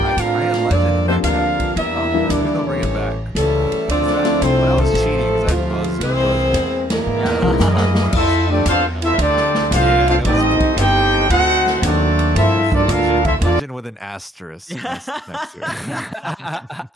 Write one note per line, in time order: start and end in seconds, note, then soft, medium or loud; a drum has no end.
0.00 0.16 G2 medium
0.00 0.19 A#3 medium
0.00 0.17 D4 medium
0.00 0.19 F4 medium
0.00 0.18 G4 medium
0.00 0.18 A#4 loud
0.00 0.19 D5 loud
0.00 0.19 G5 loud
0.00 kick soft
0.17 0.69 A2 medium
0.17 0.71 C4 medium
0.17 0.70 D4 medium
0.17 0.72 D4 medium
0.17 0.71 F4 medium
0.17 0.71 A4 medium
0.17 0.72 A#4 medium
0.17 0.72 F5 loud
0.17 hi-hat pedal medium
0.17 ride medium
0.54 snare soft
0.54 ride soft
0.70 1.22 F2 loud
0.70 1.04 F3 medium
0.70 1.05 A#3 medium
0.70 1.04 D4 medium
0.70 1.05 F4 medium
0.70 1.05 A4 medium
0.70 1.05 D5 loud
0.70 ride medium
1.07 1.15 D3 medium
1.07 1.15 F3 medium
1.07 1.74 F3 medium
1.07 1.74 A#3 medium
1.07 1.16 A#3 medium
1.07 1.74 C4 medium
1.07 1.15 C4 medium
1.07 1.74 D4 medium
1.07 1.16 F4 medium
1.07 1.74 G4 medium
1.07 1.16 A4 medium
1.07 1.16 C5 medium
1.22 1.75 D2 medium
1.22 1.73 A#3 medium
1.22 1.73 D4 medium
1.22 1.74 D4 medium
1.22 1.73 F4 medium
1.22 1.74 A4 medium
1.22 1.74 A#4 medium
1.22 1.74 F5 loud
1.22 hi-hat pedal medium
1.22 ride medium
1.60 kick soft
1.60 ride medium
1.76 2.28 E2 medium
1.76 2.27 G3 medium
1.76 2.27 A#3 medium
1.76 2.31 D4 medium
1.76 2.30 E4 medium
1.76 2.29 G4 loud
1.76 2.31 A#4 medium
1.76 2.31 E5 loud
1.76 ride medium
2.14 2.80 E3 medium
2.14 2.80 G3 medium
2.14 2.80 A#3 medium
2.14 2.80 D4 medium
2.14 2.80 E4 medium
2.28 2.81 D2 medium
2.28 2.63 G3 medium
2.28 2.65 A#3 medium
2.28 2.66 A#3 medium
2.28 2.65 D4 medium
2.28 2.66 E4 medium
2.28 2.66 G4 medium
2.28 2.66 D5 medium
2.28 hi-hat pedal medium
2.28 ride medium
2.64 3.17 E3 medium
2.64 3.17 G3 medium
2.64 3.19 A3 medium
2.64 3.17 C#4 medium
2.64 3.19 E4 medium
2.64 3.19 G4 medium
2.64 3.19 C#5 medium
2.82 3.34 A1 medium
2.82 ride medium
3.35 3.69 C#2 loud
3.35 3.85 C#3 medium
3.35 3.86 E3 medium
3.35 3.86 G3 loud
3.35 3.86 A3 medium
3.35 3.86 C#4 medium
3.35 3.86 E4 medium
3.35 3.86 A4 loud
3.35 hi-hat pedal medium
3.35 ride medium
3.71 muted upright bass stroke soft
3.71 ride soft
3.88 4.40 D2 medium
3.88 4.41 F3 loud
3.88 4.41 A3 medium
3.88 4.43 C4 loud
3.88 4.43 D4 medium
3.88 4.42 F4 loud
3.88 4.43 A4 loud
3.88 4.43 D5 loud
3.88 ride medium
4.07 snare soft
4.24 4.92 F3 medium
4.24 4.92 A3 medium
4.24 4.92 C4 medium
4.24 4.92 D4 medium
4.24 4.92 E4 medium
4.24 snare soft
4.24 ride soft
4.41 4.93 C2 medium
4.41 4.78 F3 medium
4.41 4.78 A3 medium
4.41 4.79 A3 medium
4.41 4.78 C4 loud
4.41 4.79 E4 loud
4.41 4.79 F4 loud
4.41 4.79 C5 loud
4.41 hi-hat pedal medium
4.41 ride medium
4.78 5.48 C3 medium
4.78 5.47 F3 loud
4.78 5.49 F3 medium
4.78 5.49 A3 medium
4.78 5.49 C4 medium
4.78 5.49 E4 medium
4.78 5.49 A4 loud
4.78 kick medium
4.78 ride soft
4.94 5.46 A1 medium
4.94 ride medium
5.47 5.99 D2 loud
5.47 6.02 A2 medium
5.47 6.02 C3 medium
5.47 6.01 F3 medium
5.47 6.03 A3 medium
5.47 6.02 C4 medium
5.47 6.01 E4 medium
5.47 6.03 F4 loud
5.47 hi-hat pedal medium
5.47 ride medium
5.84 ride soft
6.00 6.52 C2 medium
6.00 6.86 E3 medium
6.00 6.86 G#3 medium
6.00 6.87 A#3 loud
6.00 6.86 C4 medium
6.00 6.87 E4 loud
6.00 6.87 G#4 loud
6.00 6.87 C5 loud
6.00 ride medium
6.53 7.05 E2 medium
6.53 hi-hat pedal medium
6.53 ride medium
6.90 7.92 A#2 medium
6.90 7.92 E3 medium
6.90 7.93 G#3 medium
6.90 7.60 A#3 medium
6.90 7.93 D#4 medium
6.90 7.93 E4 medium
6.90 7.93 A#4 medium
6.90 snare medium
6.90 ride medium
7.06 7.24 G#2 medium
7.24 7.42 E2 medium
7.24 snare soft
7.42 7.59 C2 medium
7.42 7.59 E3 medium
7.42 7.59 G#3 medium
7.42 7.59 A#3 medium
7.42 7.59 C4 medium
7.42 7.59 D#4 medium
7.42 high tom medium
7.60 8.11 F#2 medium
7.60 8.10 G#3 medium
7.60 8.10 A#3 medium
7.60 8.11 A#3 medium
7.60 8.10 E4 medium
7.60 8.10 G#4 medium
7.60 8.10 D#5 medium
7.60 snare medium
7.60 hi-hat pedal medium
7.77 snare medium
7.95 snare medium
8.13 8.64 F2 medium
8.13 8.48 C4 medium
8.13 8.47 E4 medium
8.13 8.48 F4 medium
8.13 8.48 A4 medium
8.13 8.48 E5 loud
8.13 kick medium
8.13 crash loud
8.49 8.66 D3 medium
8.49 8.61 F3 medium
8.49 8.66 A3 medium
8.49 8.61 A3 medium
8.49 8.67 C4 medium
8.49 8.65 D4 medium
8.49 8.61 D4 medium
8.49 8.61 G4 medium
8.49 8.67 G4 medium
8.49 8.68 A4 medium
8.49 8.67 D5 medium
8.66 9.17 E2 loud
8.66 8.83 C4 medium
8.66 8.82 D4 medium
8.66 8.84 D4 medium
8.66 8.83 F4 medium
8.66 8.85 A4 medium
8.66 8.84 C5 medium
8.66 8.85 F5 medium
8.66 hi-hat pedal medium
8.66 ride medium
9.02 9.19 C4 medium
9.02 9.18 E4 medium
9.02 9.19 F4 medium
9.02 9.20 A4 medium
9.02 9.20 E5 loud
9.02 ride medium
9.18 9.70 D2 medium
9.18 9.69 D3 medium
9.18 9.68 A3 medium
9.18 9.69 C4 medium
9.18 9.68 D4 medium
9.18 9.69 G4 medium
9.18 9.69 A4 medium
9.18 9.69 D5 loud
9.18 ride medium
9.37 snare soft
9.55 snare medium
9.71 10.23 C2 loud
9.71 9.96 F3 medium
9.71 9.96 A3 medium
9.71 10.07 C4 medium
9.71 10.07 D4 medium
9.71 9.97 D4 medium
9.71 10.08 D4 medium
9.71 10.07 F4 loud
9.71 9.96 G4 loud
9.71 10.08 A4 loud
9.71 10.08 C5 medium
9.71 10.08 F5 loud
9.71 hi-hat pedal medium
9.71 ride medium
10.08 10.16 C4 medium
10.08 10.15 D4 medium
10.08 10.17 D4 medium
10.08 10.16 F4 medium
10.08 10.17 A4 medium
10.08 10.16 C5 medium
10.08 10.17 F5 medium
10.08 ride medium
10.23 10.58 A1 medium
10.23 10.49 D#3 loud
10.23 10.74 G3 medium
10.23 10.49 A3 medium
10.23 10.49 C4 medium
10.23 10.74 C4 medium
10.23 10.75 C4 medium
10.23 10.74 D#4 medium
10.23 10.49 G4 loud
10.23 10.75 G4 medium
10.23 10.75 A4 medium
10.23 10.75 D#5 loud
10.23 ride medium
10.60 muted upright bass stroke soft
10.60 kick medium
10.60 ride medium
10.77 11.29 G1 medium
10.77 11.29 C4 medium
10.77 11.31 D#4 medium
10.77 11.30 D#4 loud
10.77 11.30 G4 loud
10.77 11.30 A4 loud
10.77 11.30 C5 loud
10.77 11.31 G5 loud
10.77 hi-hat pedal medium
10.77 ride medium
11.30 11.81 D2 loud
11.30 11.80 A3 medium
11.30 11.80 C4 medium
11.30 11.80 D#4 loud
11.30 11.80 F#4 medium
11.30 11.80 A4 loud
11.30 11.80 C5 loud
11.30 11.80 F#5 loud
11.30 ride medium
11.67 snare soft
11.82 12.34 D#2 loud
11.82 12.07 D#3 loud
11.82 12.36 F#3 medium
11.82 12.37 A3 medium
11.82 12.07 C4 medium
11.82 12.36 C4 medium
11.82 12.08 D4 medium
11.82 12.36 D4 medium
11.82 12.08 F#4 loud
11.82 12.37 F#4 medium
11.82 12.37 A4 medium
11.82 12.37 D5 loud
11.82 hi-hat pedal medium
11.82 ride loud
12.19 ride soft
12.35 12.87 G2 medium
12.35 12.60 F3 loud
12.35 12.60 A#3 medium
12.35 12.60 C4 medium
12.35 12.70 C4 medium
12.35 12.69 E4 medium
12.35 12.70 F4 medium
12.35 12.60 A4 loud
12.35 12.71 A4 medium
12.35 12.71 E5 loud
12.35 ride medium
12.72 12.89 F3 medium
12.72 12.87 A#3 medium
12.72 12.90 A#3 medium
12.72 12.88 D4 medium
12.72 12.90 F4 medium
12.72 12.90 A4 medium
12.72 12.90 D5 medium
12.72 kick medium
12.88 13.40 D2 medium
12.88 13.25 A#3 medium
12.88 13.25 D4 medium
12.88 13.25 F4 medium
12.88 13.26 A4 medium
12.88 13.26 A#4 medium
12.88 13.26 F5 loud
12.88 hi-hat pedal medium
12.88 ride medium
12.92 13.27 D4 medium
13.24 13.34 C4 medium
13.24 13.32 E4 medium
13.24 13.34 F4 medium
13.24 13.34 A4 medium
13.24 13.34 E5 medium
13.24 kick medium
13.24 ride soft
13.41 13.60 E2 loud
13.41 13.60 A#3 medium
13.41 13.60 D4 medium
13.41 13.60 F4 medium
13.41 13.60 A4 medium
13.41 13.60 D5 loud
13.41 ride medium